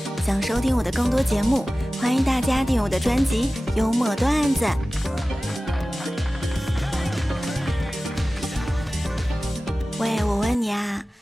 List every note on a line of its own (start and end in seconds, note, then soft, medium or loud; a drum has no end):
0.00 1.03 D#3 medium
0.00 1.02 G3 loud
0.00 1.03 A#4 loud
0.00 1.03 D5 medium
0.05 0.10 A#3 medium
0.05 0.24 D4 medium
0.05 0.24 D#4 medium
0.05 0.25 G4 medium
0.05 0.25 A#4 medium
0.05 closed hi-hat medium
0.05 shaker soft
0.18 0.23 D3 medium
0.18 kick loud
0.18 snare loud
0.18 closed hi-hat medium
0.18 shaker soft
0.30 0.35 D#3 medium
0.42 0.50 G3 medium
0.42 0.80 D4 medium
0.42 0.81 D#4 medium
0.42 0.81 G4 medium
0.42 0.81 A#4 medium
0.42 open hi-hat loud
0.42 high conga medium
0.42 shaker medium
0.56 0.63 A#1 medium
0.56 0.58 A#3 loud
0.56 closed hi-hat medium
0.56 muted conga medium
0.56 shaker soft
0.68 0.76 A#1 medium
0.68 0.73 D3 medium
0.68 kick loud
0.68 closed hi-hat medium
0.68 shaker soft
0.80 0.88 A#1 medium
0.80 0.85 D#3 loud
0.93 1.01 D#2 medium
0.93 0.98 G3 medium
0.93 open hi-hat loud
0.93 shaker medium
1.05 1.35 A#1 medium
1.05 1.65 D#3 medium
1.05 1.64 G3 loud
1.05 1.10 A#3 medium
1.05 1.65 C5 loud
1.05 1.65 D5 medium
1.05 closed hi-hat medium
1.05 high conga medium
1.05 shaker soft
1.17 1.23 D3 medium
1.17 muted clean electric guitar stroke medium
1.17 kick loud
1.17 snare loud
1.17 closed hi-hat medium
1.17 shaker soft
1.30 1.35 D#3 medium
1.30 1.49 D4 loud
1.30 1.49 D#4 loud
1.30 1.49 G4 loud
1.30 1.50 A#4 loud
1.43 1.51 A#1 loud
1.43 1.50 G3 medium
1.43 open hi-hat loud
1.43 shaker medium
1.56 1.58 A#3 loud
1.56 closed hi-hat medium
1.56 shaker soft
1.67 1.76 D#2 loud
1.67 1.73 D3 medium
1.67 3.03 D#3 medium
1.67 3.02 G3 loud
1.67 1.87 D4 loud
1.67 1.87 D#4 loud
1.67 1.87 G4 loud
1.67 1.87 A#4 loud
1.67 3.03 A#4 loud
1.67 3.03 D5 medium
1.67 kick loud
1.67 closed hi-hat medium
1.67 shaker soft
1.81 1.85 D#3 loud
1.81 muted conga medium
1.81 high conga medium
1.93 1.98 G3 medium
1.93 open hi-hat loud
1.93 shaker medium
2.05 2.10 A#3 medium
2.05 2.24 D4 medium
2.05 2.24 D#4 medium
2.05 2.25 G4 medium
2.05 2.25 A#4 loud
2.05 closed hi-hat medium
2.05 shaker soft
2.18 2.23 D3 medium
2.18 kick loud
2.18 snare loud
2.18 closed hi-hat medium
2.18 shaker soft
2.31 2.35 D#3 medium
2.42 2.50 G3 medium
2.42 2.80 D4 medium
2.42 2.81 D#4 medium
2.42 2.81 G4 medium
2.42 2.81 A#4 loud
2.42 muted fingered electric bass stroke soft
2.42 kick medium
2.42 open hi-hat loud
2.42 high conga medium
2.42 shaker medium
2.55 2.63 A#1 loud
2.55 2.58 A#3 loud
2.55 closed hi-hat medium
2.55 muted conga medium
2.55 shaker soft
2.68 2.76 A#1 medium
2.68 2.73 D3 medium
2.68 kick loud
2.68 closed hi-hat medium
2.68 shaker soft
2.80 2.88 A#1 medium
2.80 2.85 D#3 loud
2.93 3.01 D#2 medium
2.93 2.98 G3 medium
2.93 open hi-hat loud
2.93 shaker medium
3.05 3.35 A#1 medium
3.05 3.65 D#3 medium
3.05 3.65 G3 loud
3.05 3.10 A#3 medium
3.05 3.66 C5 loud
3.05 3.65 D5 medium
3.05 closed hi-hat medium
3.05 high conga medium
3.05 shaker soft
3.17 3.23 D3 medium
3.17 muted clean electric guitar stroke medium
3.17 kick loud
3.17 snare loud
3.17 closed hi-hat medium
3.17 shaker soft
3.30 3.35 D#3 medium
3.30 3.49 D4 loud
3.30 3.49 D#4 loud
3.30 3.50 G4 loud
3.30 3.50 C5 loud
3.43 3.51 A#1 loud
3.43 3.50 G3 medium
3.43 open hi-hat loud
3.43 shaker medium
3.55 3.58 A#3 loud
3.55 closed hi-hat medium
3.55 shaker soft
3.67 3.76 G#1 loud
3.67 3.73 C3 medium
3.67 5.02 G3 loud
3.67 3.86 C4 loud
3.67 5.03 C4 medium
3.67 3.87 D4 loud
3.67 5.03 D4 medium
3.67 3.87 G4 loud
3.67 3.87 A#4 loud
3.67 5.03 A#4 loud
3.67 kick loud
3.67 closed hi-hat medium
3.67 shaker soft
3.81 3.85 D3 loud
3.81 muted conga medium
3.81 high conga loud
3.93 3.98 D#3 medium
3.93 open hi-hat loud
3.93 shaker medium
4.05 4.10 G3 medium
4.05 4.24 C4 medium
4.05 4.24 D4 medium
4.05 4.24 G4 medium
4.05 4.25 A#4 medium
4.05 closed hi-hat medium
4.05 shaker soft
4.18 4.23 C3 medium
4.18 kick loud
4.18 snare loud
4.18 closed hi-hat medium
4.18 shaker soft
4.31 4.35 D3 medium
4.42 4.50 D#3 medium
4.42 4.80 C4 medium
4.42 4.81 D4 medium
4.42 4.81 G4 medium
4.42 4.81 A#4 medium
4.42 open hi-hat loud
4.42 high conga medium
4.42 shaker medium
4.55 4.63 D#2 medium
4.55 4.58 G3 loud
4.55 closed hi-hat medium
4.55 muted conga medium
4.55 shaker soft
4.68 4.76 D#2 medium
4.68 4.73 C3 medium
4.68 kick loud
4.68 closed hi-hat medium
4.68 shaker soft
4.80 4.88 G#2 loud
4.80 4.85 D3 loud
4.93 5.01 G#1 medium
4.93 4.98 D#3 medium
4.93 open hi-hat loud
4.93 shaker medium
5.05 5.35 D#2 medium
5.05 5.64 G3 medium
5.05 5.10 G3 medium
5.05 5.65 C4 medium
5.05 5.65 D4 medium
5.05 5.65 C5 loud
5.05 closed hi-hat medium
5.05 high conga loud
5.05 shaker soft
5.17 5.23 C3 medium
5.17 muted clean electric guitar stroke medium
5.17 kick loud
5.17 snare loud
5.17 closed hi-hat medium
5.17 shaker soft
5.30 5.35 D3 medium
5.30 5.49 C4 loud
5.30 5.49 D4 loud
5.30 5.49 G4 loud
5.30 5.50 A#4 loud
5.43 5.51 G#2 loud
5.43 5.50 D#3 medium
5.43 open hi-hat loud
5.43 shaker medium
5.56 5.58 G3 loud
5.56 closed hi-hat medium
5.56 shaker soft
5.67 5.76 C#2 loud
5.67 5.73 C3 medium
5.67 6.90 F3 loud
5.67 5.86 C#4 loud
5.67 6.90 C#4 medium
5.67 5.87 D#4 loud
5.67 6.91 D#4 medium
5.67 5.87 F4 loud
5.67 5.87 C5 loud
5.67 6.91 C5 loud
5.67 kick loud
5.67 closed hi-hat medium
5.67 shaker soft
5.81 5.85 C#3 loud
5.81 muted conga medium
5.81 high conga medium
5.93 5.98 D#3 medium
5.93 open hi-hat loud
5.93 shaker medium
6.05 6.10 F3 medium
6.05 6.24 C#4 medium
6.05 6.24 D#4 medium
6.05 6.24 F4 medium
6.05 6.25 A#4 medium
6.05 closed hi-hat medium
6.05 shaker soft
6.18 6.23 C3 medium
6.18 kick loud
6.18 snare loud
6.18 closed hi-hat medium
6.18 shaker soft
6.31 6.35 C#3 medium
6.42 6.50 D#3 medium
6.42 6.80 C#4 medium
6.42 6.80 D#4 medium
6.42 6.81 F4 medium
6.42 6.81 C5 medium
6.42 muted fingered electric bass stroke soft
6.42 kick medium
6.42 open hi-hat loud
6.42 high conga medium
6.42 shaker medium
6.56 6.63 G#2 medium
6.56 6.58 F3 loud
6.56 closed hi-hat medium
6.56 muted conga medium
6.56 shaker soft
6.68 6.76 G#2 medium
6.68 6.73 C3 medium
6.68 kick loud
6.68 closed hi-hat medium
6.68 shaker soft
6.81 6.88 C#3 medium
6.81 6.85 C#3 loud
6.92 7.01 C#2 medium
6.92 6.98 D#3 medium
6.92 7.27 F3 medium
6.92 7.27 C#4 medium
6.92 7.28 D#4 medium
6.92 7.28 C5 loud
6.92 open hi-hat loud
6.92 shaker medium
7.06 7.35 G#2 medium
7.06 7.10 F3 medium
7.06 closed hi-hat medium
7.06 high conga loud
7.06 shaker soft
7.17 7.23 C3 medium
7.17 muted clean electric guitar stroke medium
7.17 kick loud
7.17 snare loud
7.17 closed hi-hat medium
7.17 shaker soft
7.30 7.35 C#3 medium
7.30 7.65 F3 medium
7.30 7.49 C#4 loud
7.30 7.65 C#4 medium
7.30 7.49 D#4 loud
7.30 7.65 D#4 medium
7.30 7.49 F4 loud
7.30 7.65 C5 loud
7.30 7.50 C5 loud
7.43 7.50 D#3 medium
7.43 muted fingered electric bass stroke soft
7.43 open hi-hat loud
7.43 shaker medium
7.56 7.63 C#3 medium
7.56 7.58 F3 loud
7.56 closed hi-hat medium
7.56 shaker soft
7.67 7.76 D#2 loud
7.67 7.73 D3 medium
7.67 9.03 D#3 medium
7.67 9.02 G3 loud
7.67 7.86 D4 loud
7.67 7.87 D#4 loud
7.67 7.87 G4 loud
7.67 7.87 A#4 loud
7.67 9.03 A#4 loud
7.67 9.02 D5 medium
7.67 kick loud
7.67 closed hi-hat medium
7.67 shaker soft
7.80 7.85 D#3 loud
7.80 muted conga medium
7.80 high conga medium
7.93 7.98 G3 medium
7.93 open hi-hat loud
7.93 shaker medium
8.05 8.10 A#3 medium
8.05 8.24 D4 medium
8.05 8.24 D#4 medium
8.05 8.24 G4 medium
8.05 8.25 A#4 medium
8.05 closed hi-hat medium
8.05 shaker soft
8.18 8.23 D3 medium
8.18 kick loud
8.18 snare loud
8.18 closed hi-hat medium
8.18 shaker soft
8.31 8.35 D#3 medium
8.42 8.50 G3 medium
8.42 8.80 D4 medium
8.42 8.81 D#4 medium
8.42 8.81 G4 medium
8.42 8.81 A#4 loud
8.42 open hi-hat loud
8.42 high conga medium
8.42 shaker medium
8.56 8.63 A#1 medium
8.56 8.58 A#3 loud
8.56 closed hi-hat medium
8.56 muted conga medium
8.56 shaker soft
8.68 8.76 A#1 medium
8.68 8.73 D3 medium
8.68 kick loud
8.68 closed hi-hat medium
8.68 shaker soft
8.80 8.88 A#1 medium
8.80 8.85 D#3 loud
8.93 9.01 D#2 medium
8.93 8.98 G3 medium
8.93 open hi-hat loud
8.93 shaker medium
9.05 9.35 A#1 medium
9.05 9.65 D#3 medium
9.05 9.64 G3 loud
9.05 9.10 A#3 medium
9.05 9.65 C5 loud
9.05 9.65 D5 medium
9.05 closed hi-hat medium
9.05 high conga loud
9.05 shaker soft
9.17 9.23 D3 medium
9.17 muted clean electric guitar stroke medium
9.17 kick loud
9.17 snare loud
9.17 closed hi-hat medium
9.17 shaker soft
9.30 9.35 D#3 medium
9.30 9.49 D4 loud
9.30 9.49 D#4 loud
9.30 9.50 G4 loud
9.30 9.50 A#4 loud
9.43 9.51 A#1 loud
9.43 9.50 G3 medium
9.43 open hi-hat loud
9.43 shaker medium
9.56 9.58 A#3 loud
9.56 closed hi-hat medium
9.56 shaker soft
9.67 9.76 D#2 loud
9.67 9.73 D3 medium
9.67 10.55 D#3 medium
9.67 10.55 G3 loud
9.67 9.86 D4 loud
9.67 9.87 D#4 loud
9.67 9.87 G4 loud
9.67 9.87 A#4 loud
9.67 10.55 A#4 loud
9.67 10.55 D5 medium
9.67 kick loud
9.67 closed hi-hat medium
9.67 shaker soft
9.80 9.85 D#3 loud
9.80 muted conga medium
9.80 high conga medium
9.93 9.98 G3 medium
9.93 open hi-hat loud
9.93 shaker medium
10.05 10.10 A#3 medium
10.05 10.24 D4 medium
10.05 10.24 D#4 medium
10.05 10.25 G4 medium
10.05 10.25 A#4 medium
10.05 closed hi-hat medium
10.05 shaker soft
10.17 10.23 D3 medium
10.17 kick loud
10.17 snare loud
10.17 closed hi-hat medium
10.17 shaker soft
10.31 10.35 D#3 medium
10.43 10.50 G3 medium
10.43 10.55 D4 medium
10.43 10.55 D#4 medium
10.43 10.55 G4 medium
10.43 10.55 A#4 loud
10.43 muted fingered electric bass stroke soft
10.43 kick medium
10.43 open hi-hat loud
10.43 high conga medium
10.43 shaker medium